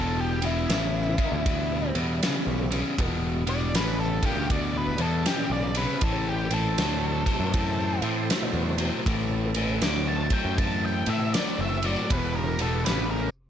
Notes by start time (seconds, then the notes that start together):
Already playing: E1 E2 B2 G#3 C4 F4 A4
0.19 G3 B3 E4 G4
0.42 E2 B2, ride
0.46 E4
0.69 A1 E2 C#3, snare, ride
1.18 E2 C#3, kick, ride
1.32 D2
1.46 E2 B2, kick, ride
1.95 E2 B2, ride
2.23 E2 C#3, snare, ride
2.47 B1
2.70 E2 C#3, ride
2.98 E1 E2 B2 G3 B3 E4, kick, ride
3.47 E2 B2 D5, ride
3.74 A1 E2 C#3 B4, snare, ride
4.00 A4
4.23 E2 C#3 G4, kick, ride
4.36 D2
4.50 E2 B2 D5, kick, ride
4.77 B4
4.98 E2 B2 A4, ride
5.26 E2 C#3 G4, snare, ride
5.50 B1 D5
5.75 E2 C#3 B4, ride
6.01 A1 A2 E3 C4 E4 A4 C5, kick, ride
6.29 G4
6.51 A2 E3 A4, ride
6.78 D2 A2 F#3, snare, ride
7.26 A2 F#3, kick, ride
7.40 F#2
7.54 A2 E3, kick, ride
8.02 A2 E3, ride
8.30 A2 F#3, snare, ride
8.53 E2
8.78 A2 F#3, ride
9.05 A1 A2 E3 C4 E4 A4, kick, ride
9.54 A2 E3, ride
9.82 D2 A2 F#3 D6, snare, ride
10.09 A5
10.30 A2 F#3 G5, kick, ride
10.45 F#2
10.58 A2 E3 A5, kick, ride
10.85 G5
11.06 A2 E3 E5, ride
11.34 A2 F#3 D5, snare, ride
11.59 F#1 E5
11.82 A2 F#3, ride
11.86 D5
12.09 E1 E2 B2 B3 E4 G4 B4, kick, ride
12.36 A#4
12.59 E2 B2 A4, ride
12.85 A1 E2 C#3 B4, snare, ride
13.11 A#4